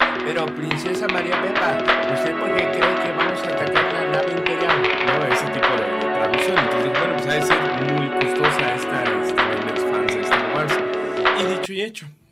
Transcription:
Already playing: analog synth bass E2, ambient pad G#3 F#4
0.01 kalimba B3, ambient pad E5, clap
0.06 ambient pad D3
0.15 kalimba F#4, ambient pad C#5, kick
0.20 closed hi-hat
0.24 kalimba B3
0.39 analog synth bass E1, kalimba D4, closed hi-hat
0.48 kalimba B3, kick
0.62 kalimba E4
0.71 kalimba B3, finger snap, kick
0.86 kalimba F#4, closed hi-hat
0.95 kalimba B3, kick
1.09 kalimba E4, finger snap, closed hi-hat
1.18 analog synth bass E1, kalimba B3, finger snap, kick
1.33 kalimba D4, clap, closed hi-hat
1.41 analog synth bass E2, kalimba B3
1.56 kalimba E4, kick, clap, closed hi-hat
1.62 analog synth bass E2, kalimba B3, closed hi-hat
1.65 closed hi-hat
1.70 closed hi-hat
1.73 closed hi-hat
1.79 kalimba F#4, kick, closed hi-hat
1.86 kalimba B3, clap, closed hi-hat
1.93 closed hi-hat
2.03 kalimba D4, kick, closed hi-hat
2.09 kalimba B3, closed hi-hat
2.26 analog synth bass E1, kalimba E4, kick, closed hi-hat
2.35 kalimba B3
2.50 analog synth bass G#2, kalimba F#4
2.59 kalimba B3, finger snap, kick
2.73 analog synth bass B1, kalimba E4, closed hi-hat
2.82 kalimba B3, kick, clap
2.97 kalimba D4, closed hi-hat
3.06 analog synth bass B1, kalimba B3, kick
3.20 kalimba E4, clap
3.29 analog synth bass D2, ambient pad A3, kalimba C#4, kick
3.44 kalimba C#5, closed hi-hat
3.50 analog synth bass D2, kalimba C#4, closed hi-hat
3.53 closed hi-hat
3.57 closed hi-hat
3.60 closed hi-hat
3.67 kalimba F#4, kick, closed hi-hat
3.76 kalimba C#4, clap
3.90 kalimba A4, kick, closed hi-hat
3.99 kalimba C#4
4.14 analog synth bass D1, kalimba C#5, kick, closed hi-hat
4.20 kalimba C#4, closed hi-hat
4.23 closed hi-hat
4.28 closed hi-hat
4.31 closed hi-hat
4.37 kalimba A4, kick
4.46 kalimba C#4, finger snap
4.61 kalimba F#4, closed hi-hat
4.66 kalimba C#4, ambient pad F#5, kick, clap
4.84 kalimba A4, finger snap, closed hi-hat
4.90 analog synth bass D1, kalimba C#4, finger snap, kick
4.93 finger snap
4.98 finger snap
5.00 finger snap
5.08 kalimba C#5, clap, closed hi-hat
5.14 analog synth bass D2, kalimba C#4, kick, closed hi-hat
5.21 closed hi-hat
5.31 kalimba F#4, clap
5.40 analog synth bass D2, kalimba C#4, kick
5.47 kick
5.54 kalimba A4, kick
5.59 kick
5.63 kalimba C#4, clap
5.78 kalimba C#5, kick, closed hi-hat
5.87 kalimba C#4
6.01 analog synth bass D1, kalimba A4, closed hi-hat
6.10 kalimba C#4
6.25 analog synth bass F#2, kalimba F#4, kick
6.34 kalimba D5, finger snap
6.38 finger snap
6.41 finger snap
6.48 analog synth bass A1, kalimba D5, kick, closed hi-hat
6.54 kick, clap
6.57 kalimba F#4, kick
6.62 kick
6.65 kick
6.72 kalimba D4, closed hi-hat
6.81 analog synth bass D1, kalimba C#4, kick
6.95 kalimba D5, clap, closed hi-hat
6.97 closed hi-hat
6.99 closed hi-hat
7.00 closed hi-hat
7.02 analog synth bass E2, ambient pad G#3, kalimba B3, closed hi-hat
7.18 kalimba E4, kick, closed hi-hat
7.27 analog synth bass E2, kalimba B3
7.42 kalimba F#4, kick, closed hi-hat
7.51 kalimba B3, clap
7.65 kalimba E4, kick, closed hi-hat
7.68 kick
7.70 kick
7.72 kick
7.74 kalimba B3, kick
7.78 kick
7.82 kick
7.85 analog synth bass E1, kalimba D4, kick, closed hi-hat, mid tom
7.98 kalimba B3, kick
8.12 kalimba F#4
8.21 kalimba B3, finger snap, kick
8.36 kalimba F#4, closed hi-hat
8.45 kalimba B3, kick, clap
8.51 ambient pad E5
8.59 kalimba D4, finger snap, closed hi-hat
8.68 analog synth bass E1, kalimba B3, finger snap, kick
8.83 kalimba E4, closed hi-hat, mid tom
8.91 analog synth bass E2, kalimba B3
9.06 kalimba F#4, kick, clap, closed hi-hat
9.15 analog synth bass E2, kalimba B3
9.29 kalimba E4, kick, closed hi-hat
9.38 kalimba B3, clap
9.53 kalimba D4, kick, closed hi-hat
9.57 closed hi-hat
9.62 kalimba B3, closed hi-hat
9.69 closed hi-hat
9.76 analog synth bass E1, kalimba F#4, kick, closed hi-hat, mid tom
9.85 kalimba B3
10.00 analog synth bass G#2, kalimba F#4
10.09 kalimba B3, finger snap, kick
10.23 analog synth bass B1, kalimba D4, closed hi-hat
10.32 kalimba B3, kick, clap
10.39 closed hi-hat
10.47 kalimba E4
10.56 analog synth bass B1, kalimba B3, kick
10.70 kalimba F#4, clap, closed hi-hat
10.79 analog synth bass D2, ambient pad A3, kalimba C#4, kick
10.94 kalimba A4, closed hi-hat
11.01 analog synth bass D2, kalimba C#4, ambient pad F#5
11.17 kalimba F#4, kick, closed hi-hat
11.19 kick
11.21 kick
11.22 kick
11.24 kalimba C#4, kick, clap
11.40 kalimba C#5, kick, closed hi-hat
11.42 kick
11.44 kick
11.46 kick
11.48 kalimba C#4, kick

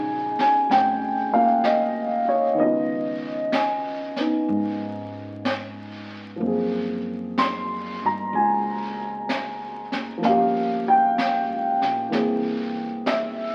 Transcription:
Already playing: upright bass A#1, upright piano C#3 G#3 D#4 G#5
0.39 upright piano G#5, muted upright bass stroke, snare
0.70 upright bass F1, upright piano G5, brush sweep, snare
1.33 upright piano A#3 C#4 F4 F5
1.64 upright piano D#5, brush sweep, snare, hi-hat pedal
2.27 upright piano C#5, muted upright bass stroke
2.54 upright piano D#3 B3
2.58 upright bass C#2, upright piano C#4 D#5, brush sweep
2.64 upright piano F4
3.52 upright piano G#5, brush sweep, snare, hi-hat pedal
4.16 upright piano B3, snare
4.21 upright piano D#4
4.48 upright bass G#2, brush sweep
5.45 brush sweep, snare, hi-hat pedal
6.36 upright piano F3 A#3
6.40 upright bass F#2, upright piano C4, brush sweep
6.47 upright piano G#4
7.38 upright piano C6, brush sweep, snare, hi-hat pedal
8.03 upright bass G2, upright piano A#5
8.33 upright bass C#2, upright piano G#5, brush sweep
9.29 brush sweep, snare, hi-hat pedal
9.92 upright bass F#1, snare
10.18 upright piano F3 A#3
10.23 upright bass G1, upright piano C#4 F5, brush sweep, snare
10.29 upright piano G4
10.88 upright piano G5
11.18 brush sweep, snare, hi-hat pedal
11.50 upright bass C#2
11.81 upright bass A#1, snare
12.09 upright bass C2, upright piano E3 A#3 C4, brush sweep, snare
12.14 upright piano G#4
13.06 upright piano E5, brush sweep, snare, hi-hat pedal

